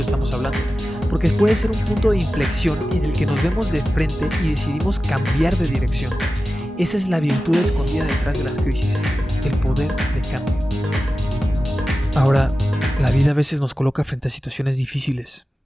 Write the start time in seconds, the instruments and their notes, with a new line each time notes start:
Already playing: analog synth pad G#3 B3
0.08 analog synth bass G#1, acid bass G#2, kalimba G#4, analog synth pad G#4, kick, closed hi-hat, shaker
0.21 acid bass B2, closed hi-hat
0.31 acid bass F#2, open hi-hat, shaker
0.45 analog synth bass G#1, cross-stick, shaker
0.54 kick, clap, closed hi-hat, shaker
0.68 acid bass G#2, closed hi-hat
0.79 analog synth bass G#1, acid bass G#2, open hi-hat, shaker
0.92 acid bass B2, shaker
1.02 kick, closed hi-hat, shaker
1.15 closed hi-hat
1.26 acid bass G#2, analog synth bass G#2, open hi-hat, shaker
1.38 acid bass D#3, cross-stick, closed hi-hat, shaker
1.49 acid bass G#2, kick, clap, closed hi-hat, shaker
1.63 analog synth bass F#1, cross-stick
1.73 acid bass G#2, open hi-hat, shaker
1.86 acid bass B2, closed hi-hat, shaker
1.97 analog synth bass G#1, acid bass G#2, kick, closed hi-hat, shaker
2.10 acid bass B2, closed hi-hat
2.20 acid bass F#2, open hi-hat, shaker
2.34 analog synth bass G#1, cross-stick, shaker
2.43 kick, clap, closed hi-hat, shaker
2.57 acid bass G#2, closed hi-hat
2.67 analog synth bass G#1, acid bass G#2, open hi-hat, shaker
2.80 acid bass B2, kalimba F#4, shaker
2.91 kalimba F#4, kick, closed hi-hat, shaker
3.04 kalimba D#4, closed hi-hat
3.15 acid bass G#2, analog synth bass G#2, open hi-hat, shaker
3.28 acid bass D#3, cross-stick, closed hi-hat, shaker
3.38 acid bass G#2, kick, clap, closed hi-hat, shaker
3.52 analog synth bass F#1, cross-stick
3.62 acid bass G#2, open hi-hat, shaker
3.75 acid bass B2, closed hi-hat, shaker
3.86 analog synth bass G#1, acid bass G#2, kick, closed hi-hat, shaker
3.99 acid bass B2, closed hi-hat
4.09 acid bass F#2, open hi-hat, shaker
4.22 analog synth bass G#1, cross-stick, shaker
4.32 kick, clap, closed hi-hat, shaker
4.46 acid bass G#2, closed hi-hat
4.56 analog synth bass G#1, acid bass G#2, open hi-hat, shaker
4.69 acid bass B2, shaker
4.80 kick, closed hi-hat, shaker
4.93 closed hi-hat
5.04 analog synth bass G#2, acid bass G#2, open hi-hat, shaker
5.17 acid bass D#3, cross-stick, closed hi-hat, shaker
5.27 acid bass G#2, kick, clap, closed hi-hat, shaker
5.41 analog synth bass F#1, cross-stick
5.51 acid bass G#2, open hi-hat, shaker
5.64 acid bass B2, closed hi-hat, shaker
5.75 analog synth bass G#1, acid bass G#2, kick, closed hi-hat, shaker
5.88 acid bass B2, closed hi-hat
5.98 acid bass F#2, open hi-hat, shaker
6.12 analog synth bass G#1, cross-stick, closed hi-hat, shaker
6.21 kick, clap, closed hi-hat, shaker
6.35 acid bass G#2, closed hi-hat
6.46 analog synth bass G#1, acid bass G#2, open hi-hat, shaker
6.59 acid bass B2, closed hi-hat, shaker
7.30 snare
7.53 snare
7.64 analog synth bass G#1, acid bass G#2, analog synth pad G#3 B3 D#4, kalimba G#4, kick, closed hi-hat, crash
7.77 acid bass B2, closed hi-hat
7.87 acid bass F#2, open hi-hat
8.01 analog synth bass G#1, cross-stick, closed hi-hat
8.10 kick, clap, closed hi-hat
8.24 acid bass G#2, closed hi-hat
8.35 analog synth bass G#1, acid bass G#2, kalimba F#4, open hi-hat
8.48 acid bass B2, closed hi-hat
8.58 kick, closed hi-hat
8.71 closed hi-hat
8.82 acid bass G#2, analog synth bass G#2, open hi-hat
8.95 acid bass D#3, cross-stick, closed hi-hat
9.05 acid bass G#2, kick, clap, closed hi-hat
9.19 analog synth bass F#1, cross-stick, closed hi-hat
9.29 acid bass G#2, open hi-hat
9.42 acid bass B2, closed hi-hat
9.53 analog synth bass G#1, acid bass G#2, kick, closed hi-hat
9.66 acid bass B2, closed hi-hat
9.76 acid bass F#2, open hi-hat
9.90 analog synth bass G#1, cross-stick, closed hi-hat
9.99 kick, clap, closed hi-hat
10.13 acid bass G#2, closed hi-hat
10.24 analog synth bass G#1, acid bass G#2, open hi-hat
10.37 acid bass B2, closed hi-hat
10.47 kick, closed hi-hat
10.60 closed hi-hat
10.71 acid bass G#2, analog synth bass G#2, open hi-hat
10.84 acid bass D#3, cross-stick, closed hi-hat
10.94 acid bass G#2, kick, clap, closed hi-hat
11.08 analog synth bass F#1, cross-stick, closed hi-hat
11.18 acid bass G#2, open hi-hat
11.31 acid bass B2, closed hi-hat
11.42 analog synth bass G#1, acid bass G#2, kick, closed hi-hat
11.55 acid bass B2, closed hi-hat
11.65 acid bass F#2, open hi-hat
11.78 analog synth bass G#1, cross-stick, closed hi-hat
11.88 kick, clap, closed hi-hat
12.02 acid bass G#2, closed hi-hat
12.13 analog synth bass G#1, acid bass G#2, open hi-hat
12.26 acid bass B2, closed hi-hat
12.36 kick, closed hi-hat
12.49 closed hi-hat
12.60 analog synth bass G#2, acid bass G#2, open hi-hat
12.73 acid bass D#3, cross-stick, closed hi-hat
12.83 acid bass G#2, kick, clap, closed hi-hat
12.97 analog synth bass F#1, cross-stick, closed hi-hat
13.07 acid bass G#2, open hi-hat
13.20 acid bass B2, closed hi-hat